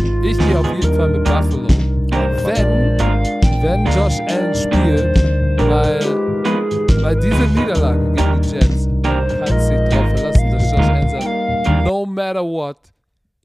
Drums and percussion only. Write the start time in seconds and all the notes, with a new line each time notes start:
0.39 snare, open hi-hat
0.64 closed hi-hat
0.82 closed hi-hat
1.26 closed hi-hat
1.51 closed hi-hat
1.69 kick, snare, closed hi-hat
2.13 closed hi-hat
2.38 closed hi-hat
2.55 closed hi-hat
2.99 closed hi-hat
3.25 closed hi-hat
3.42 kick, snare, closed hi-hat
3.86 open hi-hat
4.11 closed hi-hat
4.29 closed hi-hat
4.73 closed hi-hat
4.97 closed hi-hat
5.16 kick, snare, closed hi-hat
5.59 closed hi-hat
5.84 closed hi-hat
6.01 closed hi-hat
6.45 closed hi-hat
6.71 closed hi-hat
6.88 kick, snare, closed hi-hat
7.32 open hi-hat
7.57 closed hi-hat
7.75 closed hi-hat
8.18 closed hi-hat
8.43 closed hi-hat
8.61 kick, snare, closed hi-hat
9.04 closed hi-hat
9.29 closed hi-hat
9.46 closed hi-hat
9.91 closed hi-hat
10.17 closed hi-hat
10.35 kick, high tom
10.60 mid tom
10.77 mid tom
11.02 floor tom
11.21 closed hi-hat
11.64 closed hi-hat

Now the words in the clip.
Ich gehe auf jeden Fall mit Buffalo. Auch in wenn, Buffalo. wenn Josh Allen spielt, weil, weil diese Niederlage gegen die Jets, du kannst dich darauf verlassen, dass. Josh Allen sagt, no matter what,